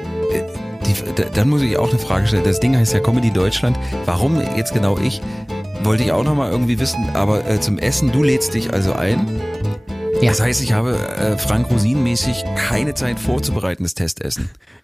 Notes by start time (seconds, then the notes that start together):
0.03 E2 E3 G3 C4 E4 A4
0.23 C5
0.29 F2 E3 G3 C4 E4 A4 E5
0.48 D5
0.54 A2 E3 G3 C4 E4 A4 C5
0.73 E4
0.80 G2 E3 G3 C4 E4 G4 A4
0.96 C4 E4 B4
1.07 F2 E3 G3 C4 E4 A4 C5
1.23 D5
1.33 E2 E3 G3 C4 E4 A4 B4
1.48 A#4, muted upright bass stroke
1.58 D2 D3 F3 C4 D4 A4
1.69 C5
1.78 E5
1.84 A1 D3 F3 C4 D4 A4 A5
1.99 C4 D4 A4 G5
2.10 C2 D3 F3 C4 D4 A4 F5
2.27 A4
2.35 B1 D3 F3 C4 D4 A4 C5
2.54 E5
2.60 A1 D3 F3 C4 D4 A4
2.64 F5
2.80 A4
2.87 C2 D3 F3 C4 D4 A4
2.92 C5
3.02 C4 D4 A4 E5
3.13 B1 D3 F3 C4 D4 A4 F5
3.31 G5
3.39 A1 D3 F3 C4 D4 A4 A5
3.56 G5
3.66 C2 E3 G3 C4 E4 A4
3.92 G2 E3 G3 C4 E4 A4
4.08 C4 E4 A4
4.17 E2 E3 G3 C4 E4 A4 C5
4.35 E5
4.43 B2 E3 G3 C4 E4 A4
4.61 D5
4.70 C3 E3 G3 C4 E4 A4
4.88 C5
4.96 G2 E3 G3 C4 E4 A4
5.12 C4 E4 A4
5.22 A2 E3 G3 C4 E4 A4
5.48 G2 E3 G3 C4 E4 A4 C5
5.64 D#5
5.74 F2 F3 C4 D#4 A4
5.92 D5
5.99 D2 F3 C4 D#4 A4
6.15 C4 D#4 A4 C5
6.25 C2 F3 C4 D#4 A4
6.39 muted upright bass stroke
6.51 A1 F3 C4 D#4 A4
6.77 E2 E3 B3 D4 G#4 E5
6.94 G#5
7.02 D2 E3 B3 D4 G#4
7.17 B3 D4 G#4 F5
7.28 B1 E3 B3 D4 G#4
7.45 E5
7.55 D2 E3 B3 D4 G#4
7.81 C2 E3 G3 C4 E4 A4
7.96 C5
8.06 E2 E3 G3 C4 E4 A4
8.23 C4 E4 A4 B4
8.32 F#2 C#3 E3 A#3 C#4 F#4 A#4
8.49 G#4
8.57 A#2 C#3 E3 A#3 C#4 F#4
8.73 F4
8.84 B2 F3 A3 D4 E4
8.88 A4
9.01 F4
9.09 A2 B2 F3 A3 D4 G4 A4
9.27 A3 D4 A4
9.35 E2 E3 B3 D4 G#4
9.40 G#4
9.54 D4
9.60 G#2 E3
9.65 B3 D4 G#4
9.76 muted upright bass stroke
9.87 E2 E3 G3 C4 E4 A4
10.13 A1 E3 G3 C4 E4 A4 C5
10.30 C4 E4
10.39 C2 E3 G3 C4 E4 A4
10.55 B4
10.64 B1 E3 G3 C4 E4 A4
10.91 A1 E3 G3 C4 E4 A4 C5
11.06 muted upright bass stroke
11.17 B1 E3 G3 C4 E4 A4 E5
11.31 C4 E4 A4
11.43 C2 E3 G3 C4 E4 A4
11.58 D5
11.68 D2 E3 G3 C4 E4 A4
11.83 muted upright bass stroke
11.93 E2 E3 G3 C4 E4 A4 C5
12.20 F#2 E3 G3 C4 E4 A4
12.24 E5
12.35 C4 E4 A4
12.45 G2 E3 G3 C4 E4 A4
12.62 D5
12.71 B2 E3 G3 C4 E4 A4
12.98 A2 E3 G3 C4 E4 A4
13.24 D2 E3 G3 C4 E4 A4
13.38 C4 E4 A4
13.50 E2 E3 G3 C4 E4 A4 C5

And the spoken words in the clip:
äh, die, dann muss ich auch eine Frage stellen. Das Ding heißt ja Comedy Deutschland. Warum jetzt genau ich? Wollte ich auch noch mal irgendwie wissen. Aber äh, zum Essen, du lädst dich also ein. Ja. Das heißt, ich habe äh, Frank Rosin mäßig keine Zeit vorzubereiten, das Testessen.